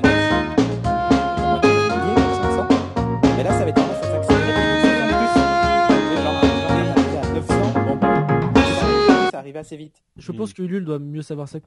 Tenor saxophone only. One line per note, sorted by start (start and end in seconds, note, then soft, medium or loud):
0.04 0.54 D#4 loud
0.86 1.60 F4 medium
1.62 1.88 G#4 loud
1.90 2.92 F#4 medium
4.34 5.14 D#4 loud
5.13 5.94 F4 loud
5.92 6.19 D#4 medium
6.17 7.23 C#4 medium
8.57 8.83 C#4 medium
8.82 9.11 G#4 loud
9.09 9.30 F#4 loud